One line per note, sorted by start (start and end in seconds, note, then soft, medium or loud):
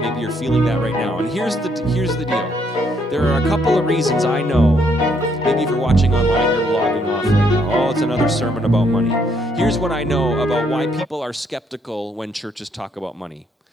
0.00 0.50 G#2 soft
0.00 0.50 D#3 soft
0.00 0.19 B3 soft
0.00 0.93 D#4 soft
0.00 0.20 D#4 soft
0.00 0.11 F#4 medium
0.00 1.16 G#4 soft
0.00 0.18 D#5 soft
0.00 1.39 D#5 soft
0.00 0.37 D#5 soft
0.00 0.37 G#5 soft
0.00 0.37 B5 soft
0.04 0.12 G#5 soft
0.25 0.34 E4 medium
0.25 1.62 B4 soft
0.48 0.85 B1 medium
0.48 1.84 B2 medium
0.48 0.85 B2 medium
0.48 0.71 D#4 medium
0.71 1.87 G#3 soft
0.71 0.94 C#4 medium
0.93 1.10 G#3 soft
0.93 1.10 B3 soft
0.93 1.09 D#4 soft
0.93 2.29 D#4 soft
0.93 1.03 D#4 medium
0.93 1.28 D#5 medium
0.93 1.11 D#5 soft
0.93 1.29 G#5 medium
0.93 1.03 G#5 soft
0.93 1.29 B5 soft
1.18 1.26 E4 medium
1.18 1.87 G#4 soft
1.39 1.57 G#3 soft
1.39 1.56 B3 soft
1.39 1.84 D#4 medium
1.39 1.56 D#4 soft
1.39 1.73 D#5 medium
1.39 2.74 D#5 soft
1.39 1.57 D#5 soft
1.39 1.73 G#5 soft
1.39 1.48 G#5 soft
1.39 1.73 B5 soft
1.63 2.97 B4 soft
1.85 2.21 B1 medium
1.85 3.23 B2 soft
1.85 2.21 B2 medium
2.08 5.92 F#3 soft
2.08 2.16 B4 medium
2.30 2.47 F#3 soft
2.30 2.46 B3 soft
2.30 5.92 D#4 soft
2.30 2.47 D#4 soft
2.30 2.39 C#5 medium
2.30 2.64 D#5 medium
2.30 2.47 D#5 soft
2.30 2.64 F#5 soft
2.30 2.39 F#5 soft
2.30 2.64 B5 medium
2.52 3.64 F#4 soft
2.52 2.75 B4 medium
2.75 2.92 F#3 soft
2.75 2.92 B3 soft
2.75 2.92 D#4 soft
2.75 2.83 A#4 medium
2.75 3.09 D#5 medium
2.75 4.31 D#5 soft
2.75 2.93 D#5 soft
2.75 3.09 F#5 medium
2.75 2.84 F#5 soft
2.75 3.09 B5 medium
2.98 3.06 G#4 medium
2.98 3.86 B4 soft
3.20 3.56 D#2 medium
3.20 4.54 D#3 medium
3.20 3.43 F#4 medium
3.43 4.57 B3 soft
3.43 3.66 E4 medium
3.65 3.82 F#3 medium
3.65 3.82 B3 medium
3.65 3.81 D#4 medium
3.65 4.98 F#4 soft
3.65 3.74 F#4 medium
3.65 3.99 D#5 medium
3.65 3.82 D#5 soft
3.65 3.73 F#5 soft
3.65 3.99 F#5 medium
3.65 3.99 B5 medium
3.87 3.94 G#4 medium
3.87 4.57 B4 soft
4.05 4.11 G#4 soft
4.10 4.26 F#3 medium
4.10 4.27 B3 medium
4.10 4.26 D#4 soft
4.10 4.55 F#4 medium
4.10 4.44 D#5 medium
4.10 4.27 D#5 soft
4.10 4.44 F#5 medium
4.10 5.43 F#5 medium
4.10 4.18 F#5 medium
4.10 4.44 B5 medium
4.33 5.67 D#5 medium
4.55 4.91 D#2 medium
4.55 5.92 D#3 medium
4.77 7.28 A#3 soft
4.77 4.98 A#4 medium
4.99 5.16 F#3 medium
4.99 5.16 A#3 soft
4.99 5.16 D#4 medium
4.99 6.57 F#4 soft
4.99 5.08 B4 medium
4.99 5.33 D#5 medium
4.99 5.17 D#5 medium
4.99 5.33 F#5 medium
4.99 5.08 F#5 medium
4.99 5.34 A#5 medium
5.22 5.30 A#4 medium
5.22 7.03 A#4 soft
5.45 5.61 F#3 medium
5.45 5.61 A#3 soft
5.45 5.62 D#4 medium
5.45 5.53 G#4 medium
5.45 5.78 D#5 medium
5.45 5.61 D#5 soft
5.45 5.53 F#5 medium
5.45 7.28 F#5 medium
5.45 5.78 F#5 medium
5.45 5.79 A#5 medium
5.66 5.74 F#4 medium
5.66 6.79 D#5 medium
5.90 6.26 F#1 medium
5.90 7.29 F#2 medium
5.90 6.26 F#2 medium
6.12 7.28 F#3 soft
6.12 6.34 A#4 medium
6.35 6.52 F#3 medium
6.35 6.52 A#3 medium
6.35 7.71 D#4 soft
6.35 6.52 D#4 medium
6.35 6.58 B4 medium
6.35 6.69 D#5 medium
6.35 6.52 D#5 medium
6.35 6.69 F#5 medium
6.35 6.44 F#5 medium
6.35 6.70 A#5 medium
6.58 7.28 F#4 soft
6.58 6.81 A#4 medium
6.80 6.96 F#3 medium
6.80 6.97 A#3 medium
6.80 6.97 D#4 medium
6.80 6.89 G#4 medium
6.80 9.61 D#5 medium
6.80 7.15 D#5 medium
6.80 6.98 D#5 medium
6.80 7.15 F#5 medium
6.80 6.90 F#5 medium
6.80 7.15 A#5 medium
7.03 7.26 F#4 medium
7.03 7.29 A#4 medium
7.27 7.63 G#1 medium
7.27 8.20 G#2 medium
7.27 7.63 G#2 medium
7.27 7.50 G#4 loud
7.50 8.20 D#3 soft
7.50 7.58 F#4 medium
7.72 7.89 F3 medium
7.72 7.88 B3 medium
7.72 8.40 D#4 soft
7.72 7.88 D#4 medium
7.72 7.81 F4 medium
7.72 8.06 D#5 medium
7.72 7.89 D#5 medium
7.72 8.06 F5 medium
7.72 7.82 F5 soft
7.72 8.07 B5 medium
7.95 8.03 D#4 medium
7.95 8.40 F4 soft
8.18 8.55 A1 medium
8.18 8.67 A2 medium
8.18 8.55 A2 medium
8.18 8.35 F3 soft
8.18 8.34 C4 soft
8.18 8.27 D4 medium
8.18 8.35 D#4 soft
8.18 8.53 D#5 medium
8.18 8.35 D#5 soft
8.18 8.53 F5 medium
8.18 8.27 F5 soft
8.41 8.50 C4 medium
8.41 9.12 D#4 soft
8.41 9.36 F4 soft
8.65 9.03 A#1 medium
8.65 9.59 A#2 soft
8.65 9.03 A#2 medium
8.65 9.59 A#3 medium
8.90 11.05 A#3 soft
9.12 9.29 F3 soft
9.12 9.28 D#4 soft
9.12 9.62 D#4 soft
9.12 9.48 D#5 medium
9.12 9.23 F5 medium
9.12 9.48 F5 medium
9.12 9.21 F5 soft
9.12 9.48 A#5 medium
9.35 9.83 F4 soft
9.35 9.59 F#5 medium
9.59 9.98 A#1 medium
9.59 10.09 A#2 soft
9.59 9.97 A#2 medium
9.59 9.75 F3 soft
9.59 9.77 F3 soft
9.59 9.75 D4 soft
9.59 9.70 D4 medium
9.59 9.95 D5 soft
9.59 9.68 F5 soft
9.59 9.95 F5 medium
9.59 9.96 A#5 soft
9.84 10.09 D4 soft
9.84 9.94 F4 medium
9.84 10.09 F4 soft
10.07 10.44 D#2 medium
10.07 11.05 D#3 soft
10.07 11.05 D#4 medium
10.07 10.32 F#4 medium
10.30 11.05 D#4 soft
10.30 10.54 G#4 medium
10.53 10.65 A#4 medium
10.53 10.88 F#5 soft
10.53 10.88 A#5 medium
10.77 11.05 F#4 soft
10.77 10.87 B4 medium
10.99 11.05 C#5 medium
10.99 11.05 D#5 soft
10.99 11.05 F#5 soft
10.99 11.05 A#5 medium
10.99 11.05 A#5 soft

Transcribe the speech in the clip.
Maybe you're feeling that right now. And here's the here's the deal. There are a couple of reasons I know. Maybe if you're watching online, you're logging off right now. Oh, it's another sermon about money. Here's what I know about why people are skeptical when churches talk about money.